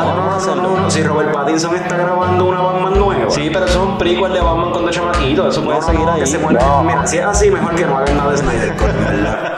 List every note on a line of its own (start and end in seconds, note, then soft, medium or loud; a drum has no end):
0.01 0.38 G2 medium
0.01 0.39 D3 medium
0.01 0.37 E3 medium
0.01 0.38 G3 medium
0.01 0.38 B3 medium
0.01 0.39 E4 medium
0.38 0.60 E3 soft
0.38 0.60 G3 medium
0.38 0.60 B3 medium
0.38 0.58 E4 medium
0.60 0.74 E3 soft
0.60 0.74 G3 soft
0.60 0.74 B3 soft
0.60 0.75 E4 soft
0.74 1.11 G2 medium
0.74 1.12 D3 medium
0.74 1.10 E3 medium
0.74 1.11 G3 medium
0.74 1.11 B3 medium
0.74 1.12 E4 medium
1.11 1.70 E3 soft
1.11 1.70 G3 soft
1.11 1.69 B3 soft
1.11 1.69 E4 medium
1.70 1.83 E3 soft
1.70 1.84 G3 soft
1.70 1.84 B3 soft
1.70 1.85 E4 soft
1.84 2.07 E3 medium
1.84 2.06 G3 medium
1.84 2.05 B3 medium
1.84 2.05 E4 medium
2.06 2.21 E3 soft
2.06 2.21 G3 soft
2.06 2.21 B3 soft
2.06 2.21 E4 medium
2.21 2.43 G2 medium
2.21 2.43 D3 medium
2.21 2.44 E3 medium
2.21 2.43 G3 medium
2.21 2.43 B3 medium
2.21 2.42 E4 medium
2.43 2.56 E3 soft
2.43 2.57 G3 soft
2.43 2.57 B3 soft
2.43 2.58 E4 soft
2.57 2.94 E3 medium
2.57 2.94 G3 medium
2.57 2.94 B3 medium
2.57 2.95 E4 medium
2.94 3.25 D2 loud
2.94 3.29 D3 medium
2.94 3.30 A3 medium
2.94 3.31 C#4 medium
2.94 3.31 F#4 medium
2.94 kick loud
3.30 3.62 D2 medium
3.30 3.53 D3 medium
3.30 3.53 A3 medium
3.30 3.53 C#4 medium
3.30 3.52 F#4 medium
3.53 3.67 A3 soft
3.53 3.68 C#4 soft
3.53 3.68 F#4 soft
3.68 3.98 C#2 medium
3.68 4.04 A3 medium
3.68 4.04 C#4 medium
3.68 4.05 F#4 medium
3.68 kick medium
3.68 clap medium
4.04 4.35 D2 medium
4.04 4.63 D3 medium
4.04 4.64 A3 medium
4.04 4.63 C#4 medium
4.04 4.62 F#4 medium
4.42 4.71 E2 medium
4.42 kick loud
4.63 4.77 A3 soft
4.63 4.77 C#4 soft
4.63 4.77 F#4 soft
4.77 5.38 D2 medium
4.77 4.99 D3 medium
4.77 5.00 A3 medium
4.77 4.99 C#4 medium
4.77 4.98 F#4 medium
4.99 5.13 A3 soft
4.99 5.14 C#4 soft
4.99 5.14 F#4 medium
5.14 5.36 D3 medium
5.14 5.37 A3 medium
5.14 5.35 C#4 medium
5.14 5.34 F#4 medium
5.14 kick loud
5.14 clap loud
5.36 5.50 A3 soft
5.36 5.50 C#4 soft
5.36 5.51 F#4 medium
5.50 5.87 D3 medium
5.50 5.87 A3 medium
5.50 5.88 C#4 medium
5.50 5.87 F#4 medium
5.87 6.24 E2 medium
5.87 6.18 E2 medium
5.87 6.24 B2 medium
5.87 6.22 E3 medium
5.87 6.23 G3 medium
5.87 6.24 B3 medium
5.87 6.24 F#4 medium
5.87 kick loud
6.23 6.54 E2 medium
6.23 6.46 E3 medium
6.23 6.46 G3 medium
6.23 6.45 B3 medium
6.23 6.44 F#4 medium
6.46 6.59 E3 soft
6.46 6.61 G3 soft
6.46 6.60 B3 soft
6.46 6.60 F#4 soft
6.60 6.97 E2 medium
6.60 6.91 F#2 medium
6.60 6.97 B2 medium
6.60 6.95 E3 medium
6.60 6.97 B3 medium
6.60 6.97 F#4 medium
6.60 kick medium
6.60 clap medium
6.96 7.28 E2 medium
6.96 7.56 E3 medium
6.96 7.55 G3 soft
6.96 7.54 B3 medium
6.96 7.54 F#4 medium
7.34 7.64 E2 medium
7.34 kick medium
7.55 7.69 E3 soft
7.55 7.69 G3 soft
7.55 7.70 B3 medium
7.55 7.70 F#4 soft
7.70 8.01 D2 medium
7.70 7.92 E3 medium
7.70 7.92 G3 medium
7.70 7.92 B3 medium
7.70 7.91 F#4 medium
7.92 8.06 E3 soft
7.92 8.07 G3 soft
7.92 8.07 B3 soft
7.92 8.07 F#4 medium
8.07 8.44 E2 medium
8.07 8.38 E2 medium
8.07 8.44 B2 medium
8.07 8.42 E3 medium
8.07 8.43 G3 medium
8.07 8.44 B3 medium
8.07 8.44 F#4 medium
8.07 kick loud
8.07 clap loud
8.43 8.74 G1 medium
8.43 8.79 E3 medium
8.43 8.81 G3 medium
8.43 8.81 B3 medium
8.43 8.81 F#4 medium
8.80 9.11 A1 medium
8.80 9.17 A2 medium
8.80 9.15 E3 medium
8.80 9.16 A3 medium
8.80 9.16 C#4 medium
8.80 9.17 E4 medium
8.80 kick loud
9.16 9.34 A1 medium
9.16 9.34 E3 medium
9.16 9.34 A3 medium
9.16 9.34 C#4 medium
9.16 9.34 E4 medium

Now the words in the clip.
No, no, no, no, no, no. Si Robert Pattinson está grabando una Batman nueva. Sí, pero eso es un prequel de Batman con dos chamaquitos. Eso No, puede no, seguir no, ahí. que se muera. No. Mira, si es así, mejor que no hagan nada de Snyder Cut, en verdad.